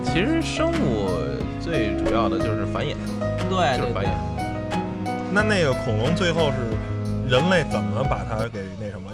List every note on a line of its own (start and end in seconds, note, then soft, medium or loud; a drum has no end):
0.00 0.16 B2 medium
0.00 0.16 F#3 medium
0.00 0.40 B3 medium
0.00 0.15 D#4 medium
0.07 0.49 C#2 loud
0.07 1.39 C#3 loud
0.07 0.54 F#5 loud
0.07 kick loud
0.41 3.08 B3 medium
0.41 tambourine medium
0.57 0.99 C#2 medium
0.57 1.04 E5 loud
0.74 2.08 G#3 medium
0.74 clap loud
1.06 1.36 B1 medium
1.06 1.70 D#5 medium
1.06 tambourine medium
1.40 1.68 G#1 medium
1.40 2.47 C#3 medium
1.40 kick loud
1.73 2.29 C#2 medium
1.73 2.48 E4 medium
1.73 2.08 D#5 medium
1.73 tambourine medium
2.06 3.40 G#3 medium
2.06 2.41 C#5 loud
2.06 clap loud
2.40 3.09 G#1 loud
2.40 2.74 G#2 medium
2.40 3.20 D#5 loud
2.40 kick loud
2.40 tambourine medium
2.75 4.06 G#2 medium
3.07 5.07 B3 medium
3.07 tambourine medium
3.21 3.65 G#1 medium
3.21 3.74 D#5 loud
3.39 4.72 F#3 medium
3.39 clap loud
3.72 4.01 G#1 medium
3.72 4.07 F#5 medium
3.72 tambourine medium
4.05 4.40 D#2 medium
4.05 5.38 G#2 medium
4.05 4.37 G#5 loud
4.05 kick loud
4.38 4.95 B1 medium
4.38 7.90 D#4 medium
4.38 4.54 F#5 loud
4.38 tambourine medium
4.55 4.73 D#5 medium
4.72 5.47 F#3 medium
4.72 4.80 G#5 medium
4.72 clap loud
5.06 5.72 B3 medium
5.06 5.40 F#5 loud
5.06 tambourine medium
5.39 5.81 G#1 loud
5.39 6.72 G#2 medium
5.39 5.46 E5 loud
5.39 kick loud
5.71 7.71 B3 medium
5.71 6.03 E5 loud
5.71 tambourine medium
5.89 6.30 G#1 medium
6.05 7.38 G#3 medium
6.05 6.40 D#5 medium
6.05 clap loud
6.38 6.67 G#1 medium
6.38 7.41 E5 medium
6.38 clap medium
6.38 tambourine medium
6.72 8.05 G#2 medium
6.72 kick loud
6.89 7.03 G#2 medium
7.05 7.20 G#1 medium
7.05 tambourine medium
7.22 7.36 B1 medium
7.37 8.12 G#3 medium
7.37 7.72 G#5 loud
7.37 muted fingered electric bass stroke soft
7.37 clap loud
7.56 7.69 G#1 medium
7.71 7.99 G#2 medium
7.71 8.38 B3 medium
7.71 8.02 F#5 medium
7.71 tambourine medium
8.03 8.44 B1 loud
8.03 8.44 F#5 medium
8.03 kick loud
8.39 8.44 B3 medium
8.39 tambourine medium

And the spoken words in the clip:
其实生物最主要的就是繁衍，对就是繁衍，嗯，那那个恐龙最后是人类怎么把它给那什么？